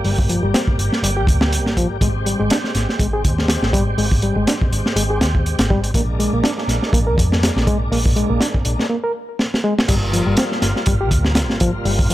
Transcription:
Already playing: tonewheel organ G3 A#3 G4
0.04 picked electric bass G1, reed electric piano G3, open hi-hat
0.19 kick
0.29 reed electric piano F3, closed hi-hat
0.43 picked electric bass G1, reed electric piano G3
0.54 reed electric piano C4, snare, closed hi-hat
0.67 kick
0.78 picked electric bass G1, closed hi-hat
0.92 snare
1.03 picked electric bass G1, reed electric piano G3, closed hi-hat
1.17 reed electric piano G4
1.27 picked electric bass D2, kick, closed hi-hat
1.41 snare
1.52 closed hi-hat
1.66 picked electric bass G1, snare
1.77 reed electric piano F3, kick, closed hi-hat
2.01 picked electric bass G#1, reed electric piano G#3, tonewheel organ G#3 C4, kick, closed hi-hat
2.26 reed electric piano G3, closed hi-hat
2.40 picked electric bass G#1, reed electric piano G#3
2.50 reed electric piano D4, snare, closed hi-hat
2.64 snare
2.75 picked electric bass G#1, snare, closed hi-hat
2.89 snare
2.99 picked electric bass G#1, reed electric piano G#3, kick, closed hi-hat
3.13 reed electric piano G#4
3.24 picked electric bass D#2, kick, closed hi-hat
3.38 snare
3.48 snare, closed hi-hat
3.62 picked electric bass G#1, snare
3.73 reed electric piano G3, kick, closed hi-hat
3.98 picked electric bass G#1, reed electric piano G#3, open hi-hat
4.12 kick
4.22 reed electric piano G3, closed hi-hat
4.36 picked electric bass G#1, reed electric piano G#3
4.47 reed electric piano D4, snare, closed hi-hat
4.61 kick
4.71 picked electric bass G#1, closed hi-hat
4.86 snare
4.96 picked electric bass G#1, reed electric piano G#3, closed hi-hat
5.10 reed electric piano G#4
5.20 picked electric bass D#2, snare, closed hi-hat
5.35 kick
5.46 closed hi-hat
5.59 picked electric bass G#1, snare, closed hi-hat
5.70 reed electric piano G3, kick
5.84 closed hi-hat
5.94 picked electric bass A#1, tonewheel organ G#3 A#3 D4, reed electric piano A#3, kick, closed hi-hat
6.19 reed electric piano G#3, closed hi-hat
6.33 picked electric bass A#1, reed electric piano A#3
6.44 reed electric piano D4, snare, closed hi-hat
6.58 snare
6.68 picked electric bass A#1, snare, closed hi-hat
6.83 snare
6.93 picked electric bass A#1, reed electric piano A#3, kick, closed hi-hat
7.07 reed electric piano A#4
7.17 picked electric bass F2, kick, closed hi-hat
7.32 snare
7.43 snare, closed hi-hat
7.56 picked electric bass A#1, snare
7.67 reed electric piano G#3, kick, closed hi-hat
7.91 picked electric bass A#1, reed electric piano A#3, open hi-hat
8.06 kick
8.16 reed electric piano G#3, closed hi-hat
8.30 picked electric bass A#1, reed electric piano A#3
8.41 reed electric piano D4, snare, closed hi-hat
8.54 kick
8.65 picked electric bass A#1, closed hi-hat
8.79 snare
8.90 reed electric piano A#3
9.04 reed electric piano A#4
9.39 snare
9.54 snare
9.64 reed electric piano G#3
9.79 snare
9.88 picked electric bass G1, tonewheel organ G3 A#3 F4, reed electric piano G3, kick, closed hi-hat, crash
10.13 reed electric piano F3, closed hi-hat
10.27 picked electric bass G1, reed electric piano G3
10.37 reed electric piano C4, snare, closed hi-hat
10.52 snare
10.62 picked electric bass G1, snare, closed hi-hat
10.76 snare
10.86 picked electric bass G1, reed electric piano G3, kick, closed hi-hat
11.01 reed electric piano G4
11.11 picked electric bass D2, kick, closed hi-hat
11.25 snare
11.35 snare, closed hi-hat
11.50 picked electric bass G1, snare
11.60 reed electric piano F3, kick, closed hi-hat
11.85 picked electric bass G1, reed electric piano G3, open hi-hat
11.99 kick
12.10 reed electric piano F3, closed hi-hat

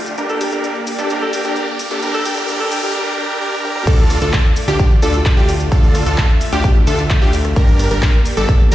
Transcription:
Already playing: analog synth bass D2, supersaw synth A3 F4 D5, riser
0.06 closed hi-hat, shaker
0.18 analog synth bass G1, supersaw synth A#3 D4 G4 A#4 D5, closed hi-hat, shaker
0.29 alto saxophone A4, closed hi-hat, shaker
0.41 alto saxophone G4, open hi-hat, shaker
0.52 analog synth bass G1, supersaw synth D4 G4 A#4, alto saxophone G4, closed hi-hat, shaker
0.64 closed hi-hat, shaker
0.76 closed hi-hat
0.87 open hi-hat, shaker
0.99 analog synth bass G1, supersaw synth D4 G4 A4, closed hi-hat, shaker
1.10 analog synth bass G1, supersaw synth D4 G4 A#4, closed hi-hat, shaker
1.22 alto saxophone A4, closed hi-hat
1.33 alto saxophone G4, open hi-hat, shaker
1.45 analog synth bass G1, supersaw synth D4 G4 A#4, alto saxophone G4, closed hi-hat, shaker
1.56 closed hi-hat, shaker
1.68 closed hi-hat
1.79 open hi-hat, shaker
1.91 analog synth bass G1, supersaw synth D4 G4 A4, closed hi-hat, shaker
2.02 analog synth bass G1, supersaw synth D4 G4 A#4, closed hi-hat, noise sweep, shaker
2.14 alto saxophone A4, closed hi-hat, shaker
2.26 alto saxophone G4, open hi-hat, shaker
2.37 analog synth bass G1, supersaw synth D4 G4 A#4, alto saxophone G4, shaker
2.49 analog synth bass G1, supersaw synth D4 G4 A#4, closed hi-hat, shaker
2.60 alto saxophone A4, closed hi-hat
2.72 alto saxophone G4, open hi-hat, shaker
2.83 analog synth bass G1, supersaw synth D4 G4 A#4, alto saxophone G4, closed hi-hat, shaker
2.95 supersaw synth D4 G4 A#4
3.18 supersaw synth D4 G4 A#4
3.41 supersaw synth D4 G4 A#4
3.64 supersaw synth D4 G4 A#4, high tom
3.76 mid tom
3.87 analog synth bass D2, supersaw synth A3 D4 F4 A4 D5, digital synth lead A4, kick, closed hi-hat, crash, shaker
3.99 closed hi-hat, shaker
4.10 cross-stick, open hi-hat, shaker
4.22 analog synth bass D2, supersaw synth D4 F4 A4, digital synth lead A4, closed hi-hat, shaker
4.33 kick, clap, closed hi-hat, shaker
4.45 closed hi-hat
4.56 open hi-hat, shaker
4.68 analog synth bass D2, supersaw synth D4 F4 G4, digital synth lead G4, closed hi-hat, shaker
4.79 kick, closed hi-hat, shaker
4.91 closed hi-hat
5.02 analog synth bass D2, supersaw synth D4 F4 A4, digital synth lead A4, open hi-hat, shaker
5.14 closed hi-hat, shaker
5.26 kick, clap, closed hi-hat, shaker
5.37 analog synth bass D2, supersaw synth D4 F4 G4, digital synth lead G4, closed hi-hat
5.49 open hi-hat, shaker
5.60 closed hi-hat, shaker
5.72 analog synth bass D2, supersaw synth D4 F4 A4 E5, digital synth lead A4, kick, closed hi-hat, shaker
5.83 closed hi-hat, shaker
5.95 cross-stick, open hi-hat, shaker
6.06 analog synth bass D2, supersaw synth D4 F4 A4, digital synth lead A4, closed hi-hat, shaker
6.18 kick, clap, closed hi-hat, shaker
6.29 closed hi-hat
6.41 open hi-hat, shaker
6.52 analog synth bass D2, supersaw synth D4 F4 G4, digital synth lead G4, closed hi-hat, shaker
6.64 kick, closed hi-hat, shaker
6.76 closed hi-hat
6.87 analog synth bass D2, supersaw synth D4 F4 A4, digital synth lead A4, open hi-hat, shaker
6.99 closed hi-hat, shaker
7.10 kick, clap, closed hi-hat, shaker
7.22 analog synth bass D2, supersaw synth D4 F4 G4, digital synth lead G4, closed hi-hat
7.33 open hi-hat, shaker
7.45 cross-stick, closed hi-hat, shaker
7.56 analog synth bass G1, supersaw synth A#3 D4 G4 A#4 D5, digital synth lead A#4, kick, closed hi-hat, shaker
7.68 closed hi-hat, shaker
7.79 cross-stick, open hi-hat, shaker
7.91 analog synth bass G1, supersaw synth D4 G4 A#4, digital synth lead A#4, closed hi-hat, shaker
8.03 kick, clap, closed hi-hat, shaker
8.14 closed hi-hat
8.26 open hi-hat, shaker
8.37 analog synth bass G1, supersaw synth D4 G4 A4, digital synth lead A4, closed hi-hat, shaker
8.49 kick, closed hi-hat, shaker
8.60 closed hi-hat

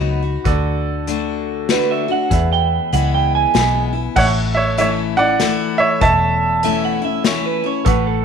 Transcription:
Already playing: fingered electric bass C#2, steel-string acoustic guitar F#3 B3 D#4 F#4, grand piano F#4 B4 B5
0.22 steel-string acoustic guitar D#4 F#4
0.44 fingered electric bass D2, steel-string acoustic guitar D3, grand piano F#4 A4 D5, kick, closed hi-hat
1.07 steel-string acoustic guitar D3 A3 D4 F#4, closed hi-hat
1.69 steel-string acoustic guitar D3 A3 D4 F#4, clean electric guitar B4, snare, closed hi-hat
1.91 clean electric guitar E5
2.08 steel-string acoustic guitar D4 F#4, clean electric guitar F#5
2.30 fingered electric bass E2, steel-string acoustic guitar E2, grand piano G#4 B4 E5, kick, closed hi-hat
2.53 clean electric guitar G5
2.92 fingered electric bass C#2, steel-string acoustic guitar E3 G#3 B3 E4, clean electric guitar F#5, closed hi-hat
3.15 clean electric guitar G5
3.35 clean electric guitar G#5
3.54 fingered electric bass B1, steel-string acoustic guitar E3 G#3 B3 E4, snare, closed hi-hat
3.93 steel-string acoustic guitar B3 E4
4.16 fingered electric bass A1, steel-string acoustic guitar A2, grand piano A4 E5 C#6, upright piano C#5 F#5, kick, crash
4.55 upright piano C#5 E5
4.78 steel-string acoustic guitar E3 A3 C#4 E4, upright piano C#5 E5, closed hi-hat
5.17 steel-string acoustic guitar C#4 E4, upright piano D5 F#5
5.40 steel-string acoustic guitar E3 A3 E4, snare, closed hi-hat
5.78 upright piano C#5 E5
6.01 fingered electric bass E1, steel-string acoustic guitar E2, grand piano A4 C#5 E5, upright piano E5 A5, kick, closed hi-hat
6.63 steel-string acoustic guitar E3 A3 C#4 E4, clean electric guitar E5, closed hi-hat
6.85 clean electric guitar F#5
7.02 steel-string acoustic guitar C#4 E4, clean electric guitar E5
7.24 steel-string acoustic guitar E3 A3 C#4 E4, clean electric guitar C#5, snare, closed hi-hat
7.46 clean electric guitar B4
7.64 steel-string acoustic guitar C#4 E4, clean electric guitar C#5
7.85 fingered electric bass A1, steel-string acoustic guitar A2, grand piano A4 F#5 C#6, clean electric guitar B4, kick, closed hi-hat
8.07 clean electric guitar A4

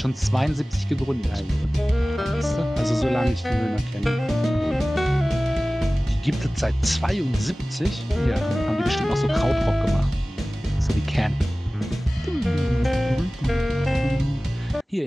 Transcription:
Already playing: upright bass G2
0.22 upright bass G#2, kick, hi-hat pedal, ride
0.37 ride
0.47 upright bass A#2, kick, ride
0.73 upright bass G2, kick, hi-hat pedal, ride
0.98 upright bass F2, kick, ride
1.23 upright bass D#2, kick, hi-hat pedal, ride
1.39 ride
1.49 upright bass D2, kick, snare, ride
1.64 kick
1.74 upright bass C2, tenor saxophone G#3, hi-hat pedal, ride
1.89 tenor saxophone A#3, kick, ride
1.99 upright bass D#2
2.18 tenor saxophone G3
2.25 upright bass D2, kick, hi-hat pedal, ride
2.34 tenor saxophone A#3
2.41 tenor saxophone D4, ride
2.51 upright bass C2, kick, ride
2.76 upright bass A#1, tenor saxophone D#4, kick, hi-hat pedal, ride
2.91 ride
3.01 upright bass D2, tenor saxophone C4, kick, ride
3.27 upright bass F2, kick, hi-hat pedal, ride
3.44 tenor saxophone B3
3.52 upright bass G2, kick, ride
3.78 upright bass B2, kick, hi-hat pedal, ride
3.92 ride
4.03 upright bass C3, tenor saxophone A#3, kick, ride
4.19 tenor saxophone C4
4.29 upright bass A#2, tenor saxophone D4, kick, snare, hi-hat pedal, ride
4.44 tenor saxophone D#4, snare, ride
4.54 upright bass G2
4.63 upright bass D#2
4.71 upright bass C2, tenor saxophone C4
4.80 upright bass D#2, tenor saxophone D4, kick, snare, hi-hat pedal, ride
4.96 tenor saxophone F#4, snare, ride
5.05 upright bass C#2, kick, ride
5.21 tenor saxophone E4
5.31 upright bass B1, kick, snare, hi-hat pedal, ride
5.46 ride
5.56 upright bass A#1, kick, ride
5.81 upright bass F#1, kick, snare, hi-hat pedal, ride
5.96 ride
6.06 upright bass G#1, kick, ride
6.22 muted upright bass stroke
6.32 upright bass A#1, kick, snare, hi-hat pedal, ride
6.57 upright bass C2, kick, ride
6.83 upright bass D#2, kick, snare, hi-hat pedal, ride
6.98 ride
7.08 upright bass A#2, kick, ride
7.34 upright bass G#2, kick, snare, hi-hat pedal, ride
7.48 muted upright bass stroke, ride
7.59 upright bass C3, kick, ride
7.75 ride
7.85 upright bass A#2, kick, snare, hi-hat pedal, ride
8.00 ride
8.10 upright bass D#2, tenor saxophone G#3, kick, snare, ride
8.15 tenor saxophone A#3
8.25 muted upright bass stroke, kick
8.32 upright bass G2, tenor saxophone C4, snare, hi-hat pedal, ride
8.41 tenor saxophone D4
8.51 snare, ride
8.56 tenor saxophone D#4
8.60 upright bass F2
8.80 tenor saxophone F4
8.86 upright bass D#2, tenor saxophone G4, kick, snare, hi-hat pedal, ride
9.01 tenor saxophone G#4, ride
9.11 upright bass C#2, kick, ride
9.29 tenor saxophone E4
9.36 upright bass A#1, kick, snare, hi-hat pedal, ride
9.51 kick, ride
9.61 upright bass G#1, kick, ride
9.87 upright bass F#1, kick, snare, hi-hat pedal, ride
10.02 ride
10.12 upright bass F1, kick, ride
10.27 muted upright bass stroke
10.38 upright bass G#1, kick, snare, hi-hat pedal, ride
10.53 ride
10.64 upright bass G1, kick, snare, ride
10.79 kick
10.89 upright bass D2, kick, snare, hi-hat pedal, ride
11.05 ride
11.15 upright bass C#2, kick, ride
11.40 upright bass F2, kick, snare, hi-hat pedal, ride
11.66 upright bass A#2
11.73 upright bass G#2
11.81 upright bass F2, snare
11.90 upright bass B2, snare, hi-hat pedal
12.06 kick, crash
12.17 upright bass D#2, kick
12.42 upright bass F2, tenor saxophone A#3, kick, hi-hat pedal, ride
12.58 ride
12.67 upright bass C2, kick
12.83 tenor saxophone C4, snare
12.93 upright bass A#1, kick, hi-hat pedal, ride
13.18 upright bass G#1, kick, ride
13.33 muted upright bass stroke, ride
13.44 upright bass E1, kick, hi-hat pedal, ride
13.48 tenor saxophone A#3
13.60 ride
13.69 upright bass F#1, kick, ride
13.84 tenor saxophone C4, ride
13.95 upright bass A#1, kick, hi-hat pedal, ride
14.10 ride
14.20 upright bass G#1, kick, ride
14.44 upright bass A#1, kick, hi-hat pedal, ride
14.70 upright bass D#2, kick, ride
14.74 tenor saxophone D4

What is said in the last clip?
schon 72 gegründet. Ja, gut. Also, also solange ich die Höhner kenne, gibt es den. Die gibt es seit 72. Ja, haben die bestimmt noch so Krautrock gemacht. So wie Can. Hier,